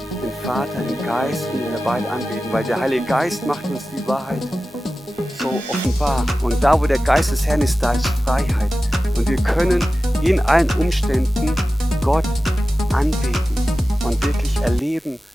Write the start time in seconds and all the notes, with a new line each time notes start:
Already playing: G#2 D#3 D#4 G#4 D#5 G#5, impact
0.00 shaker
0.11 F#3, shaker
0.22 G#3, shaker
0.44 G#3, shaker
0.55 G#3, shaker
0.66 shaker
0.77 A#3, mid tom
0.88 B3, shaker
0.99 F#3, shaker
1.10 shaker
1.21 B3
1.32 D#4, mid tom, shaker
1.43 shaker
1.54 G#3, shaker
1.66 A#3
1.77 shaker
1.88 F#3, shaker
1.99 G#3, shaker
2.21 G#3, shaker
2.32 G#3, shaker
2.43 shaker
2.54 A#3, mid tom
2.65 B3, shaker
2.76 F#3, shaker
2.87 shaker
2.98 B3
3.09 D#4, mid tom, shaker
3.20 shaker
3.31 G#3, shaker
3.42 A#3
3.53 shaker
3.64 F#3, shaker
3.75 G#3, shaker
3.97 G#3, shaker
4.08 G#3, shaker
4.19 shaker
4.30 A#3, mid tom
4.41 B3, shaker
4.52 F#3, shaker
4.63 shaker
4.74 B3
4.85 D#4, mid tom, shaker
4.96 reverse cymbal, shaker
5.07 G#3, shaker
5.18 G#4, mid tom
5.30 shaker
5.40 B3, clap
5.52 G#3
5.74 F#3, clap
5.85 G#3, kick, closed hi-hat, crash, shaker
5.96 closed hi-hat, shaker
6.07 G#1 A#3, open hi-hat, mid tom
6.18 G#1 B3, closed hi-hat, shaker
6.29 F#3, kick, clap, closed hi-hat, shaker
6.40 closed hi-hat, shaker
6.51 G#1 B3, open hi-hat
6.62 G#1 D#4, closed hi-hat, mid tom, shaker
6.73 kick, closed hi-hat, shaker
6.84 G#3, closed hi-hat, shaker
6.95 G#1 A#3, open hi-hat
7.06 G#1, closed hi-hat, shaker
7.17 F#3, kick, clap, closed hi-hat, shaker
7.28 G#3, closed hi-hat, shaker
7.39 G#1, open hi-hat
7.50 G#1 G#3, closed hi-hat, shaker
7.61 G#3, kick, closed hi-hat, shaker
7.72 closed hi-hat, shaker
7.83 G#1 A#3, open hi-hat, mid tom
7.94 G#1 B3, closed hi-hat, shaker
8.05 F#3, kick, clap, closed hi-hat, shaker
8.16 closed hi-hat, shaker
8.27 G#1 B3, open hi-hat
8.38 G#1 D#4, closed hi-hat, mid tom, shaker
8.49 kick, closed hi-hat, shaker
8.60 G#3, closed hi-hat, shaker
8.71 G#1 A#3, open hi-hat
8.82 G#1, closed hi-hat, shaker
8.93 F#3, kick, clap, closed hi-hat, shaker
9.05 G#3, closed hi-hat, shaker
9.15 G#1, open hi-hat
9.26 G#1 G#3, closed hi-hat, shaker
9.38 G#3, kick, closed hi-hat, shaker
9.49 closed hi-hat, shaker
9.60 G#1 A#3, open hi-hat, mid tom
9.71 G#1 B3, closed hi-hat, shaker
9.82 F#3, kick, clap, closed hi-hat, shaker
9.93 closed hi-hat, shaker
10.04 G#1 B3, open hi-hat
10.15 G#1 D#4, closed hi-hat, mid tom, shaker
10.26 kick, closed hi-hat, shaker
10.37 G#3, closed hi-hat, shaker
10.48 G#1 A#3, open hi-hat
10.59 G#1, closed hi-hat, shaker
10.70 F#3, kick, clap, closed hi-hat, shaker
10.81 G#3, closed hi-hat, shaker
10.92 G#1, open hi-hat
11.03 G#1 G#3, closed hi-hat, shaker
11.14 G#3, kick, closed hi-hat, shaker
11.25 closed hi-hat, shaker
11.36 G#1 A#3, open hi-hat, mid tom
11.47 G#1 B3, closed hi-hat, shaker
11.58 F#3, kick, clap, closed hi-hat, shaker
11.69 closed hi-hat, shaker
11.80 G#1 B3, open hi-hat
11.91 G#1 D#4, closed hi-hat, mid tom, shaker
12.02 kick, closed hi-hat, shaker
12.13 G#3, closed hi-hat, shaker
12.24 G#1 A#3, open hi-hat, mid tom
12.35 G#1, closed hi-hat, shaker
12.46 F#3, kick, clap, closed hi-hat, shaker
12.57 G#3, closed hi-hat, shaker
12.68 G#1, open hi-hat
12.79 G#1 G#3, closed hi-hat, shaker
12.90 G#3, kick, closed hi-hat, ride, shaker
13.02 closed hi-hat, ride, shaker
13.12 G#1 A#3, open hi-hat, mid tom, ride
13.24 G#1 B3, closed hi-hat, ride, shaker
13.35 F#3, kick, clap, closed hi-hat, ride, shaker
13.46 closed hi-hat, ride, shaker
13.57 G#1 B3, open hi-hat, ride
13.68 G#1 D#4, closed hi-hat, mid tom, ride, shaker
13.79 kick, closed hi-hat, ride, shaker
13.90 G#3, closed hi-hat, ride, shaker
14.01 G#1 A#3, open hi-hat, ride
14.12 G#1, closed hi-hat, ride, shaker
14.23 F#3, kick, clap, closed hi-hat, ride, shaker
14.34 G#3, closed hi-hat, ride, shaker
14.45 G#1, open hi-hat, ride
14.56 G#1 G#3, closed hi-hat, ride, shaker
14.67 G#3, kick, closed hi-hat, ride, shaker